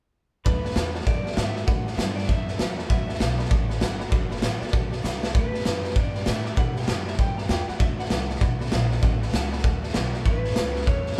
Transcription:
0.44 D2 D3 F#3 A3 B3 F#4 B4 D5 F#5 A5, kick, snare
0.63 A3 B3 F#4 D5 F#5 A5, snare
0.71 D3, snare
0.75 E2 F#3 A3 B3 F#4 D5 F#5 A5, snare, hi-hat pedal
0.93 A3 B3 F#4 D5 F#5 A5, snare
1.01 F#3, snare
1.06 F#2 A3 B3 F#4 D5 F#5 A5, kick, snare
1.24 A3 B3 F#4 D5 F#5 A5, snare
1.31 snare
1.35 G#2 D3 F#3 A3 B3 F#4 D5 E5 F#5 A5, snare, hi-hat pedal
1.55 A3 B3 F#4 D5 F#5 A5, snare
1.67 A2 D3 F#3 A3 B3 F#4 D5 F#5 B5, kick, snare
1.85 A3 B3 F#4 D5 F#5 A5, snare
1.93 D5, snare
1.97 G2 D3 F#3 A3 B3 F#4 E5 F#5 A5, snare, hi-hat pedal
2.16 A3 B3 F#4 D5 F#5 A5, snare
2.24 F#3 D5, snare
2.28 F#2 A3 B3 F#4 E5 F#5 A5, kick, snare
2.46 A3 B3 F#4 D5 F#5 A5, snare
2.58 E2 D3 F#3 A3 B3 F#4 D5 F#5 A5, snare, hi-hat pedal
2.76 A3 B3 F#4 D5 F#5 A5, snare
2.88 D2 D3 F#3 A3 B3 F#4 D5 E5 F#5 B5, kick, snare
3.06 A3 B3 F#4 D5 F#5 A5, snare
3.15 D3, snare
3.19 B1 F#3 A3 B3 F#4 D5 F#5 A5, snare, hi-hat pedal
3.37 A3 B3 F#4 D5 F#5 B5, snare
3.45 F#3 D5, snare
3.50 A1 A3 B3 F#4 F#5 A5, kick, snare
3.68 A3 B3 F#4 D5 F#5 B5, snare
3.79 G1 D3 F#3 A3 B3 F#4 D5 F#5 B5, snare, hi-hat pedal
3.98 A3 B3 F#4 D5 F#5 B5, snare
4.09 F#1 D3 F#3 A3 B3 F#4 D5 F#5 B5, kick, snare
4.29 A3 B3 F#4 D5 F#5 B5, snare
4.37 snare
4.41 A1 D3 F#3 A3 B3 F#4 D5 F#5 B5, snare, hi-hat pedal
4.60 A3 B3 F#4 D5 F#5 A5, muted upright bass stroke, snare
4.68 D5, snare
4.72 B1 F#3 A3 B3 F#4 F#5 A5, kick, snare
4.90 A3 B3 F#4 D5 F#5 A5, snare
5.02 C2 D3 F#3 A3 B3 F#4 D5 F#5 B5, snare, hi-hat pedal
5.22 A3 B3 F#4 D5 F#5 A5, snare
5.33 D2 G2 D3 E3 G3 B3 G4 B4 D5 G5 B5, kick, snare
5.52 E3 G3 B3 G4 D5 G5 A5, snare
5.60 D5, snare
5.64 F#2 G2 D3 E3 G3 B3 G4 G5 B5, snare, hi-hat pedal
5.83 E3 G3 B3 G4 D5 G5 B5, snare
5.90 snare
5.94 G2 E3 G3 B3 G4 D5 G5 A5, kick, snare
6.13 E3 G3 B3 G4 D5 G5 B5, snare
6.25 G2 A2 D3 E3 G3 B3 G4 D5 E5 G5 A5, snare, hi-hat pedal
6.44 E3 G3 B3 G4 D5 G5 D6, snare
6.56 G2 B2 D3 E3 G3 B3 G4 D5 F#5 G5 B5, kick, snare
6.75 E3 G3 B3 G4 D5 G5 B5, snare
6.82 snare
6.86 F#2 G2 D3 E3 G3 B3 G4 D5 G5 B5, snare, hi-hat pedal
7.05 G3 B3 G4 D5 E5 G5 B5, snare
7.13 snare
7.17 G2 E3 G3 B3 G4 D5 G5 B5, kick, snare
7.37 E3 G3 B3 G4 D5 G5 A5 B5, snare
7.48 E2 G2 D3 E3 G3 B3 G4 D5 G5 B5, snare, hi-hat pedal
7.67 E3 G3 B3 G4 D5 F#5 G5 B5, muted upright bass stroke, snare
7.78 D2 D3 F#3 A3 B3 F#4 D5 E5 F#5 A5, kick, snare
7.98 A3 B3 F#4 D5 F#5 B5, snare
8.05 snare
8.09 C2 D3 F#3 A3 B3 F#4 D5 F#5 A5, snare, hi-hat pedal
8.28 A3 B3 F#4 D5 F#5 A5, snare
8.35 snare
8.40 B1 F#3 A3 B3 F#4 D5 F#5 B5, kick, snare
8.59 A3 B3 F#4 D5 F#5 B5, snare
8.66 snare
8.71 A#1 D3 F#3 A3 B3 F#4 D5 F#5 A5, snare, hi-hat pedal
8.90 A3 B3 F#4 D5 F#5 A5, snare
9.01 A1 D3 F#3 A3 B3 F#4 D5 F#5 A5, kick, snare
9.21 A3 B3 F#4 D5 F#5 B5, snare
9.28 snare
9.32 C#2 D3 F#3 A3 B3 F#4 D5 F#5 A5, snare, hi-hat pedal
9.51 A3 B3 F#4 D5 F#5 B5, snare
9.59 snare
9.63 D2 F#3 A3 B3 F#4 D5 F#5 A5, kick, snare
9.82 A3 B3 F#4 D5 F#5 A5, snare
9.89 snare
9.93 B1 D3 F#3 A3 B3 F#4 D5 F#5 B5, snare, hi-hat pedal
10.12 A3 B3 F#4 D5 F#5 A5, snare
10.24 A1 A2 F#3 A3 C#4 E4 B4 C#5 E5 A5, kick, snare
10.44 A3 C#4 E4 C#5 E5 A5, snare
10.50 snare
10.56 C#2 A2 F#3 A3 C#4 E4 C#5 E5 A5, snare, hi-hat pedal
10.75 A3 C#4 E4 C#5 E5 F#5, snare
10.81 snare
10.86 E2 F#3 A3 C#4 E4 C#5 E5 A5, kick, snare
11.05 A3 C#4 E4 C#5 E5 A5, snare
11.12 snare

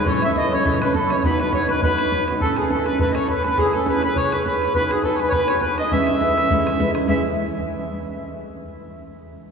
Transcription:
Already playing: A4 B4
0.06 A2 F#3 C#4 E4 A4 C#5, bodhran
0.22 C#4 E4 A4 E5, bodhran
0.33 F#3 C#4 D#5 E5, bodhran
0.37 E4 A4 D#5
0.44 bodhran
0.51 C#4 E4 A4 C#5, bodhran
0.65 A2 F#3 C#4 E4 A4, bodhran
0.81 C#4 E4 A4 B4, bodhran
0.94 F#3 C#4 E4 A4, bodhran
1.10 C#4 E4 A4 C#5, bodhran
1.24 B3 D#4 F#4 B4, bodhran
1.39 D#4 F#4 B4, bodhran
1.52 B3 D#4 F#4 B4 C#5, bodhran
1.61 bodhran
1.68 D#4 F#4 B4, bodhran
1.82 B3 D#4 F#4 B4, bodhran
1.98 D#4 F#4 B4, bodhran
2.12 B3 D#4 F#4 B4, bodhran
2.28 D#4 F#4 B4, bodhran
2.40 A2 A3 C#4 E4 A4, bodhran
2.56 C#4 E4 G#4 A4, bodhran
2.70 A3 C#4 E4 A4, bodhran
2.85 C#4 E4 A4 B4, bodhran
2.99 A2 A3 C#4 E4 A4 B4, bodhran
3.11 A4 D#5, bodhran
3.15 C#4 E4 C#5
3.27 A3 C#4 E4 A4 B4, bodhran
3.43 C#4 E4 A4 B4, bodhran
3.57 C#4 E4 G#4 C#5, bodhran
3.72 E4 G#4 A4 C#5, bodhran
3.86 C#4 E4 G#4 B4, bodhran
3.90 C#5
3.94 bodhran
4.03 E4 G#4 B4 C#5, bodhran
4.16 C#4 E4 G#4 C#5, bodhran
4.31 G#4 B4 C#5, bodhran
4.36 E4
4.44 C#4 E4 G#4 B4, bodhran
4.48 C#5
4.62 E4 G#4 C#5, bodhran
4.74 B3 D#4 F#4 B4, bodhran
4.90 F#4 G#4 B4, bodhran
4.94 D#4
5.03 B3 D#4 F#4 A4, bodhran
5.07 B4
5.11 C#5, bodhran
5.19 F#4 B4, bodhran
5.23 D#4
5.29 B4 C#5, bodhran
5.33 B3 D#4 F#4 B4
5.48 D#4 F#4 B4 C#5, bodhran
5.61 B3 D#4 F#4 B4, bodhran
5.78 D#4 F#4 B4 D#5, bodhran
5.91 E3 G#3 C#4 E4 B4 E5, bodhran
6.07 C#4 E4 B4, bodhran
6.20 G#3 C#4 E4 B4, bodhran
6.29 bodhran
6.36 C#4 E4 B4, bodhran
6.50 E3 G#3 C#4 E4 B4, bodhran
6.65 C#4 E4 B4, bodhran
6.79 G#3 C#4 E4 B4, bodhran
6.94 C#4 E4 B4, bodhran
7.07 E3 G#3 C#4 E4 B4 E5, bodhran

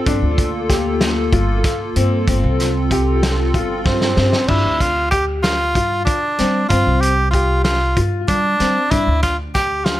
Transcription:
0.05 G1 A#3 D4 F4 A4, kick, closed hi-hat
0.22 D2
0.38 kick, closed hi-hat
0.70 G4, kick, snare, closed hi-hat
0.84 A#3 F4 A4
1.01 snare, closed hi-hat
1.32 G1 F4, kick, closed hi-hat
1.64 A#3 F4 A4, kick, snare, closed hi-hat
1.96 G2 C4, closed hi-hat
2.26 G1 C4 F4 A4, kick, closed hi-hat
2.44 C2
2.60 snare, closed hi-hat
2.91 G4, kick, closed hi-hat
3.05 C4 F4 A4
3.23 snare, closed hi-hat
3.54 G1 F4, kick, closed hi-hat
3.85 G2 C4 F4 G4, kick, snare
4.01 snare
4.17 G2 C4, snare
4.33 snare
4.48 G2 D4 E4, kick, crash
4.65 D2
4.80 F4, kick, closed hi-hat
5.11 G4, kick, closed hi-hat
5.43 F4, snare, closed hi-hat
5.75 G2 F4, kick, closed hi-hat
6.05 D4, kick, closed hi-hat
6.39 G3 C4, snare, closed hi-hat
6.69 G2 C4 F4, kick, closed hi-hat
6.87 C2
7.01 G4, closed hi-hat
7.31 F4 G4, kick, closed hi-hat
7.64 F4, snare, closed hi-hat
7.97 G2 F4, kick, closed hi-hat
8.28 G3 D4, kick, closed hi-hat
8.60 G3 C4, snare, closed hi-hat
8.91 G2 D4 E4, kick, closed hi-hat
9.07 D2
9.23 F4, kick, snare, closed hi-hat
9.54 G4, kick, snare, closed hi-hat
9.85 F4, snare, closed hi-hat

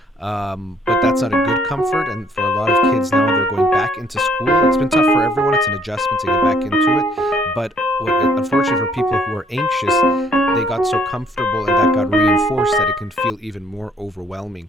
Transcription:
0.87 F4 C5
1.03 C4
1.33 C#4 C#5
1.48 A#4
1.78 F#4
1.93 C#5
2.38 C5
2.67 F4 C5
2.83 C4
3.12 C#4 C#5
3.28 A#4
3.57 F#4
3.72 C#5
4.17 C5
4.47 F4 C5
4.63 C4
4.92 D#4 D#5
5.08 G#4
5.37 G#4
5.53 D#5
5.97 C5
6.27 F4 C5
6.42 C4
6.72 D#4 D#5
6.87 G#4
7.18 G#4
7.32 D#5
7.78 C5
8.07 F4 C5
8.23 C4
8.53 C#4 C#5
8.67 A#4
8.98 F#4
9.13 C#5
9.58 C5
9.88 F4 C5
10.03 C4
10.32 C#4 C#5
10.48 A#4
10.77 F#4
10.93 C#5
11.38 C5
11.68 F4 C5
11.83 C4
12.12 D#4 D#5
12.28 G#4
12.58 G#4
12.73 D#5
13.18 C5

